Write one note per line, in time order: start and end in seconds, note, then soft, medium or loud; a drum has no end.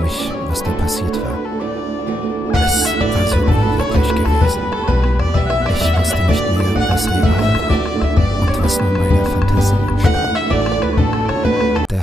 0.00 2.57 D2 medium
0.00 2.57 D3 medium
0.00 0.11 G3 soft
0.00 0.10 C#4 soft
0.00 0.20 C#5 medium
0.00 0.18 C#5 medium
0.10 0.17 G3 soft
0.10 0.18 C#4 soft
0.10 0.18 G4 soft
0.18 0.34 A2 medium
0.18 0.32 E3 medium
0.18 0.33 G3 medium
0.18 0.34 C#4 medium
0.18 0.35 G4 medium
0.18 0.35 D5 medium
0.18 0.30 D5 medium
0.30 0.41 E3 medium
0.30 0.42 G3 medium
0.30 0.50 C#5 medium
0.30 0.34 E5 medium
0.35 0.42 C#4 medium
0.35 0.40 G4 medium
0.41 0.59 G3 soft
0.41 0.57 C#4 soft
0.41 0.56 G4 medium
0.50 0.61 B4 medium
0.50 0.67 B4 medium
0.57 0.66 G3 soft
0.57 0.66 C#4 soft
0.57 0.65 G4 medium
0.57 0.65 C#5 medium
0.65 0.81 D2 medium
0.65 0.81 A2 medium
0.65 0.78 D3 medium
0.65 0.80 A3 medium
0.65 0.81 D4 medium
0.65 0.81 F#4 medium
0.65 0.97 A4 medium
0.65 0.99 A4 medium
0.79 0.88 D3 medium
0.79 0.89 A3 medium
0.79 0.88 D4 medium
0.79 0.87 F#4 medium
0.88 1.06 D3 soft
0.88 1.05 A3 soft
0.88 1.04 D4 soft
0.88 1.03 F#4 soft
0.97 1.13 C#5 medium
0.97 1.15 C#5 medium
1.04 1.12 D3 soft
1.04 1.12 A3 soft
1.04 1.13 D4 soft
1.04 1.12 F#4 medium
1.12 1.28 D2 medium
1.12 1.28 A2 medium
1.12 1.26 D3 medium
1.12 1.27 A3 medium
1.12 1.29 D4 medium
1.12 1.29 F#4 medium
1.12 1.31 B4 medium
1.12 1.25 B4 medium
1.23 1.36 D3 medium
1.23 1.35 C#5 medium
1.28 1.36 A3 soft
1.28 1.35 D4 medium
1.28 1.34 F#4 medium
1.28 1.34 C#5 medium
1.34 1.52 A3 soft
1.34 1.51 D4 soft
1.34 1.50 F#4 soft
1.34 1.46 B4 medium
1.34 1.45 B4 medium
1.38 1.53 D3 soft
1.45 1.62 A4 medium
1.45 1.60 A4 medium
1.51 1.60 D3 soft
1.51 1.60 A3 soft
1.51 1.60 D4 soft
1.51 1.59 F#4 medium
1.60 1.75 D2 medium
1.60 1.76 A2 medium
1.60 1.74 E3 medium
1.60 1.75 A3 medium
1.60 1.76 D4 medium
1.60 1.76 F#4 medium
1.60 2.50 D5 medium
1.60 2.23 D5 medium
1.75 1.83 E3 medium
1.75 1.84 A3 medium
1.75 1.83 D4 medium
1.75 1.82 F#4 medium
1.83 2.00 E3 soft
1.83 2.00 A3 soft
1.83 1.98 D4 soft
1.83 1.97 F#4 soft
1.98 2.06 E3 soft
1.98 2.06 A3 medium
1.98 2.07 D4 soft
1.98 2.06 F#4 medium
2.06 2.22 D2 medium
2.06 2.22 A2 medium
2.06 2.20 E3 medium
2.06 2.22 A3 medium
2.06 2.23 D4 loud
2.06 2.23 F#4 loud
2.21 2.30 E3 medium
2.21 2.30 A3 medium
2.21 2.29 D4 medium
2.21 2.28 F#4 medium
2.29 2.47 E3 soft
2.29 2.46 A3 soft
2.29 2.45 D4 medium
2.29 2.44 F#4 medium
2.45 2.53 E3 soft
2.45 2.54 A3 soft
2.45 2.54 D4 soft
2.45 2.53 F#4 medium
2.50 2.69 D2 medium
2.50 2.98 D2 loud
2.50 2.70 A2 medium
2.50 3.00 F#5 medium
2.50 2.82 F#5 medium
2.50 2.87 F#5 loud
2.50 2.54 G#5 medium
2.50 bodhran medium
2.54 2.68 E3 medium
2.54 2.69 A3 medium
2.54 2.70 D4 medium
2.54 2.70 F#4 medium
2.69 2.77 E3 medium
2.69 2.78 A3 medium
2.69 2.77 D4 medium
2.69 2.75 F#4 medium
2.77 2.94 E3 soft
2.77 2.93 A3 soft
2.77 2.92 D4 medium
2.77 2.91 F#4 medium
2.82 3.03 E5 loud
2.82 2.97 E5 medium
2.82 2.86 G#5 medium
2.82 bodhran medium
2.92 3.00 E3 soft
2.92 3.00 A3 soft
2.92 3.01 D4 medium
2.92 3.00 F#4 medium
2.97 3.30 A1 medium
2.97 3.16 D2 medium
2.97 3.16 A2 medium
2.97 3.14 E3 medium
2.97 3.15 D5 loud
2.97 3.33 D5 medium
2.97 3.01 F#5 medium
2.97 bodhran medium
3.01 3.15 A3 medium
3.01 3.16 D4 medium
3.01 3.17 F#4 medium
3.01 3.34 D5 loud
3.15 3.24 E3 medium
3.15 3.24 A3 medium
3.15 3.23 D4 medium
3.15 3.22 F#4 medium
3.15 3.32 C#5 medium
3.23 3.41 E3 soft
3.23 3.40 A3 medium
3.23 3.39 D4 medium
3.23 3.37 F#4 medium
3.32 3.47 D2 loud
3.32 3.47 B4 medium
3.32 3.44 B4 medium
3.32 3.50 B4 loud
3.32 bodhran medium
3.39 3.46 E3 soft
3.39 3.46 A3 soft
3.39 3.47 D4 medium
3.39 3.47 F#4 medium
3.44 3.77 A1 loud
3.44 3.63 D2 medium
3.44 3.63 A2 loud
3.44 3.60 E3 medium
3.44 3.61 A3 medium
3.44 3.63 A4 medium
3.44 3.47 C#5 medium
3.48 3.62 D4 medium
3.48 3.63 F#4 loud
3.48 3.80 A4 medium
3.48 3.82 A4 loud
3.48 bodhran medium
3.61 3.70 E3 medium
3.61 3.70 A3 medium
3.61 3.69 D4 medium
3.61 3.68 F#4 medium
3.61 3.80 B4 medium
3.69 3.87 E3 soft
3.69 3.86 A3 soft
3.69 3.85 D4 medium
3.69 3.84 F#4 medium
3.79 3.94 D3 medium
3.79 3.94 C#5 medium
3.79 3.91 C#5 medium
3.79 3.98 C#5 loud
3.79 bodhran medium
3.85 3.93 E3 soft
3.85 3.93 A3 medium
3.85 3.94 D4 medium
3.85 3.94 F#4 medium
3.91 4.09 D2 medium
3.91 4.24 D2 loud
3.91 4.10 A2 medium
3.91 4.07 E3 medium
3.91 4.08 A3 medium
3.91 4.09 D4 medium
3.91 4.09 B4 medium
3.91 4.26 B4 loud
3.91 3.95 E5 loud
3.91 bodhran loud
3.96 4.10 F#4 loud
3.96 4.27 B4 loud
4.08 4.17 E3 medium
4.08 4.17 A3 medium
4.08 4.16 D4 medium
4.08 4.15 F#4 medium
4.08 4.25 B4 medium
4.08 bodhran medium
4.16 4.34 E3 medium
4.16 4.33 A3 medium
4.16 4.32 D4 medium
4.16 4.31 F#4 medium
4.25 4.41 D2 medium
4.25 4.40 A4 medium
4.25 4.42 A4 medium
4.25 4.45 A4 loud
4.25 bodhran medium
4.32 4.39 E3 soft
4.32 4.41 A3 soft
4.32 4.41 D4 medium
4.32 4.41 F#4 medium
4.41 4.86 E2 loud
4.41 4.55 E3 medium
4.41 4.56 G3 medium
4.41 4.57 B3 medium
4.41 4.58 G4 loud
4.41 4.70 B4 medium
4.41 4.84 B4 loud
4.41 4.74 B4 loud
4.41 bodhran medium
4.56 4.64 E3 medium
4.56 4.65 G3 medium
4.56 4.64 B3 medium
4.56 4.62 G4 medium
4.63 4.81 G3 soft
4.63 4.80 B3 medium
4.63 4.78 G4 medium
4.72 4.87 A4 medium
4.72 4.91 A4 medium
4.72 bodhran medium
4.79 4.87 G3 medium
4.79 4.88 B3 medium
4.79 4.88 G4 medium
4.84 5.01 E3 medium
4.84 5.17 B4 medium
4.84 5.20 B4 medium
4.84 4.88 C#5 medium
4.88 5.18 B1 loud
4.88 5.02 G3 medium
4.88 5.03 B3 loud
4.88 5.04 G4 loud
4.88 5.20 B4 loud
4.88 bodhran medium
5.02 5.11 E3 medium
5.02 5.12 G3 medium
5.02 5.11 B3 medium
5.02 5.09 G4 medium
5.02 bodhran medium
5.10 5.28 G3 soft
5.10 5.27 B3 medium
5.10 5.26 G4 medium
5.19 5.34 E2 medium
5.19 5.34 D5 medium
5.19 5.39 D5 loud
5.19 bodhran medium
5.27 5.34 G3 soft
5.27 5.35 B3 medium
5.27 5.35 G4 medium
5.34 5.65 B1 medium
5.34 5.48 E3 medium
5.34 5.50 G3 loud
5.34 5.51 B3 medium
5.34 5.52 G4 medium
5.34 5.46 E5 medium
5.34 5.49 E5 medium
5.34 5.70 E5 loud
5.34 bodhran medium
5.46 5.58 E3 medium
5.46 5.65 E5 loud
5.46 5.62 E5 medium
5.46 5.50 F#5 medium
5.46 bodhran medium
5.51 5.59 G3 medium
5.51 5.58 B3 medium
5.51 5.57 G4 medium
5.58 5.75 G3 soft
5.58 5.74 B3 soft
5.58 5.72 G4 medium
5.62 5.81 D5 medium
5.62 5.66 F#5 medium
5.66 5.81 E3 loud
5.66 5.81 D5 medium
5.66 5.86 D5 loud
5.66 bodhran medium
5.73 5.81 G3 soft
5.73 5.82 B3 soft
5.73 5.82 G4 medium
5.81 6.12 E2 loud
5.81 5.95 E3 medium
5.81 5.97 G3 medium
5.81 5.98 B3 loud
5.81 5.99 G4 loud
5.81 5.94 E5 medium
5.81 5.95 E5 medium
5.81 5.95 E5 loud
5.81 bodhran medium
5.94 6.05 E3 medium
5.94 6.11 E5 medium
5.94 6.09 E5 medium
5.94 5.97 F#5 medium
5.94 6.01 F#5 medium
5.94 bodhran medium
5.98 6.06 G3 medium
5.98 6.05 B3 medium
5.98 6.03 G4 medium
5.98 6.12 E5 loud
6.04 6.22 G3 medium
6.04 6.21 B3 medium
6.04 6.19 G4 medium
6.09 6.16 D5 medium
6.09 6.27 E5 medium
6.09 6.13 F#5 medium
6.13 6.28 E2 medium
6.13 6.28 E5 medium
6.13 6.29 E5 loud
6.13 bodhran medium
6.20 6.29 G3 soft
6.20 6.29 B3 soft
6.20 6.29 G4 medium
6.28 6.44 D2 medium
6.28 6.73 D2 loud
6.28 6.45 A2 medium
6.28 6.42 E3 medium
6.28 6.43 A3 medium
6.28 6.45 D4 loud
6.28 6.46 F#4 medium
6.28 6.56 D5 medium
6.28 6.58 D5 medium
6.28 6.59 D5 loud
6.28 bodhran medium
6.44 6.52 E3 medium
6.44 6.52 A3 medium
6.44 6.51 D4 medium
6.44 6.50 F#4 medium
6.51 6.69 E3 soft
6.51 6.68 A3 medium
6.51 6.67 D4 medium
6.51 6.66 F#4 medium
6.56 6.75 D5 medium
6.56 6.76 D5 medium
6.56 6.60 E5 medium
6.56 bodhran medium
6.62 6.76 D5 loud
6.67 6.75 E3 medium
6.67 6.76 A3 medium
6.67 6.76 D4 medium
6.67 6.75 F#4 medium
6.75 7.06 A1 medium
6.75 6.91 D2 medium
6.75 6.92 A2 medium
6.75 6.90 E3 medium
6.75 6.91 A3 medium
6.75 6.92 D4 loud
6.75 6.92 F#4 loud
6.75 6.90 F#5 medium
6.75 6.89 F#5 medium
6.75 6.92 F#5 loud
6.75 bodhran medium
6.89 6.99 E3 medium
6.89 7.00 A3 medium
6.89 7.23 F#5 medium
6.89 6.93 G#5 loud
6.89 bodhran medium
6.93 6.99 D4 medium
6.93 6.98 F#4 medium
6.93 7.23 F#5 loud
6.93 7.27 F#5 loud
6.99 7.16 E3 medium
6.99 7.15 A3 medium
6.99 7.14 D4 soft
6.99 7.13 F#4 medium
7.07 7.22 D2 loud
7.07 bodhran medium
7.14 7.22 E3 soft
7.14 7.23 A3 medium
7.14 7.23 D4 medium
7.14 7.22 F#4 medium
7.23 7.53 A1 loud
7.23 7.38 D2 medium
7.23 7.39 A2 medium
7.23 7.37 E3 medium
7.23 7.38 A3 loud
7.23 7.39 D4 medium
7.23 7.39 F#4 medium
7.23 7.35 E5 medium
7.23 7.37 E5 medium
7.23 7.40 E5 loud
7.23 bodhran medium
7.35 7.46 E3 medium
7.35 7.69 E5 loud
7.35 7.48 E5 loud
7.35 7.38 F#5 loud
7.39 7.47 A3 medium
7.39 7.46 D4 medium
7.39 7.45 F#4 medium
7.39 7.74 E5 loud
7.39 bodhran medium
7.46 7.63 E3 soft
7.46 7.63 A3 soft
7.46 7.61 F#4 medium
7.46 7.58 E5 medium
7.55 7.69 D3 loud
7.55 bodhran medium
7.59 7.70 D4 medium
7.59 7.70 F#4 medium
7.59 7.69 E5 loud
7.64 7.69 E3 soft
7.64 7.69 A3 soft
7.69 7.85 D2 medium
7.69 8.00 D2 medium
7.69 7.86 A2 medium
7.69 7.84 E3 medium
7.69 7.85 A3 loud
7.69 7.86 D4 medium
7.69 7.86 F#4 loud
7.69 8.00 D5 medium
7.69 7.99 D5 medium
7.69 8.05 D5 loud
7.69 bodhran loud
7.85 7.93 E3 medium
7.85 7.93 A3 medium
7.85 7.92 D4 medium
7.85 7.91 F#4 medium
7.85 bodhran medium
7.92 8.10 E3 medium
7.92 8.09 A3 medium
7.92 8.08 D4 medium
7.92 8.07 F#4 medium
8.00 8.16 D2 medium
8.00 8.17 E5 medium
8.00 8.16 E5 medium
8.00 8.18 E5 loud
8.00 bodhran medium
8.08 8.16 E3 medium
8.08 8.17 A3 medium
8.08 8.17 D4 medium
8.08 8.16 F#4 medium
8.16 8.61 G1 medium
8.16 8.30 G3 medium
8.16 8.31 B3 medium
8.16 8.32 D4 medium
8.16 8.33 G4 loud
8.16 8.49 D5 medium
8.16 8.59 D5 medium
8.16 8.51 D5 loud
8.16 bodhran medium
8.31 8.40 G3 medium
8.31 8.40 B3 medium
8.31 8.40 D4 medium
8.31 8.38 G4 medium
8.39 8.57 B3 soft
8.39 8.56 D4 soft
8.39 8.54 G4 medium
8.47 8.63 C#5 medium
8.47 8.67 C#5 medium
8.47 bodhran medium
8.55 8.63 B3 medium
8.55 8.63 D4 medium
8.55 8.63 G4 medium
8.59 8.77 G3 medium
8.59 8.63 E5 medium
8.63 8.93 D2 medium
8.63 8.78 B3 medium
8.63 8.79 D4 medium
8.63 8.80 G4 loud
8.63 10.04 B4 medium
8.63 9.53 B4 medium
8.63 9.58 B4 medium
8.63 bodhran loud
8.78 8.86 G3 medium
8.78 8.87 B3 medium
8.78 8.86 D4 medium
8.78 8.85 G4 medium
8.78 bodhran medium
8.86 9.04 B3 soft
8.86 9.02 D4 soft
8.86 9.00 G4 medium
8.95 9.09 G1 medium
8.95 bodhran medium
9.01 9.09 B3 medium
9.01 9.10 D4 medium
9.01 9.10 G4 medium
9.10 9.40 D2 loud
9.10 9.23 G3 medium
9.10 9.25 B3 loud
9.10 9.26 D4 medium
9.10 9.27 G4 loud
9.10 bodhran medium
9.25 9.33 G3 medium
9.25 9.34 B3 medium
9.25 9.33 D4 medium
9.25 9.31 G4 medium
9.25 bodhran medium
9.32 9.50 B3 soft
9.32 9.49 D4 medium
9.32 9.47 G4 medium
9.42 9.56 G2 loud
9.42 bodhran medium
9.48 9.56 B3 soft
9.48 9.57 D4 medium
9.48 9.56 G4 medium
9.56 9.87 G1 loud
9.56 9.70 G3 loud
9.56 9.72 B3 loud
9.56 9.73 D4 loud
9.56 9.73 G4 loud
9.56 bodhran loud
9.71 9.80 G3 medium
9.71 9.81 B3 medium
9.71 9.80 D4 medium
9.71 9.78 G4 medium
9.79 9.97 B3 medium
9.79 9.96 D4 medium
9.79 9.94 G4 medium
9.88 10.03 G1 medium
9.88 bodhran medium
9.95 10.04 B3 soft
9.95 10.03 D4 medium
9.95 10.04 G4 medium
10.03 10.19 D2 medium
10.03 10.48 D2 loud
10.03 10.19 A2 medium
10.03 10.17 E3 loud
10.03 10.19 A3 medium
10.03 10.20 D4 loud
10.03 10.20 F#4 loud
10.03 10.14 F#5 loud
10.03 10.13 F#5 loud
10.03 10.37 F#5 loud
10.03 bodhran medium
10.14 10.23 F#5 medium
10.14 10.25 G5 medium
10.19 10.27 E3 medium
10.19 10.27 A3 medium
10.19 10.26 D4 medium
10.19 10.25 F#4 medium
10.24 10.43 D4 medium
10.24 10.42 F#4 medium
10.24 10.34 F#5 loud
10.24 10.35 F#5 medium
10.29 10.44 E3 soft
10.29 10.44 A3 soft
10.35 10.51 E5 medium
10.35 10.49 E5 medium
10.35 10.52 E5 loud
10.35 bodhran medium
10.43 10.51 E3 medium
10.43 10.51 A3 medium
10.43 10.51 D4 medium
10.43 10.51 F#4 medium
10.50 10.80 A1 medium
10.50 10.66 D2 medium
10.50 10.67 A2 medium
10.50 10.65 E3 loud
10.50 10.65 A3 medium
10.50 10.67 D4 medium
10.50 10.68 F#4 medium
10.50 10.60 D5 loud
10.50 10.84 D5 loud
10.50 10.83 D5 medium
10.50 bodhran loud
10.61 10.71 D5 medium
10.66 10.74 E3 medium
10.66 10.74 A3 medium
10.66 10.74 D4 medium
10.66 10.72 F#4 medium
10.66 bodhran medium
10.72 10.90 A3 soft
10.72 10.89 D4 medium
10.72 10.88 F#4 medium
10.72 10.81 D5 medium
10.77 10.91 E3 soft
10.82 10.97 D2 loud
10.82 10.96 B4 medium
10.82 10.99 B4 medium
10.82 10.93 B4 medium
10.82 bodhran medium
10.89 10.97 E3 soft
10.89 10.98 A3 medium
10.89 10.98 D4 medium
10.89 10.97 F#4 medium
10.93 10.98 C#5 medium
10.93 bodhran medium
10.97 11.27 A1 loud
10.97 11.13 D2 medium
10.97 11.13 A2 medium
10.97 11.11 E3 medium
10.97 11.12 A3 loud
10.97 11.13 D4 medium
10.97 11.14 F#4 medium
10.97 11.23 A4 medium
10.97 11.44 A4 medium
10.97 11.30 A4 loud
11.12 11.21 E3 medium
11.12 11.21 A3 medium
11.12 11.20 D4 medium
11.12 11.19 F#4 medium
11.12 bodhran medium
11.20 11.38 E3 soft
11.20 11.37 A3 soft
11.20 11.35 D4 soft
11.20 11.34 F#4 medium
11.25 11.45 C#5 loud
11.25 11.44 C#5 medium
11.25 11.29 D5 medium
11.25 bodhran medium
11.29 11.44 D3 loud
11.35 11.44 E3 soft
11.35 11.44 A3 medium
11.35 11.44 D4 soft
11.35 11.44 F#4 medium
11.44 11.60 D2 medium
11.44 11.74 D2 loud
11.44 11.60 A2 medium
11.44 11.58 E3 medium
11.44 11.60 A3 medium
11.44 11.61 D4 loud
11.44 11.61 F#4 loud
11.44 11.77 B4 loud
11.44 11.57 B4 medium
11.44 11.77 B4 medium
11.44 bodhran medium
11.57 11.68 E3 medium
11.57 11.76 B4 medium
11.57 11.60 C#5 medium
11.57 bodhran medium
11.61 11.68 A3 medium
11.61 11.67 D4 medium
11.61 11.66 F#4 medium
11.67 11.85 E3 medium
11.67 11.84 A3 medium
11.67 11.83 D4 medium
11.67 11.82 F#4 medium
11.75 11.85 D#2 medium
11.75 11.85 A4 loud
11.75 11.85 A4 medium
11.75 bodhran medium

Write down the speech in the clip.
mich, was da passiert war. Es war so unwirklich gewesen. Ich wusste nicht mehr, was real war und was nur meiner Fantasie entsprang. Da